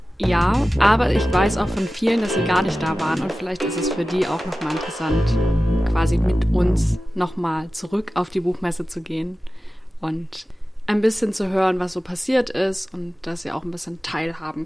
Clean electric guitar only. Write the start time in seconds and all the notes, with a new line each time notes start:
1.15 E4 G4 A4 C5
2.24 E4 G4 A4 C5
2.37 E4 G4 A4 C5
3.60 D4 F#4 G4 B4
4.69 D4 F#4 G4 B4
4.82 E4 G4 A4 C5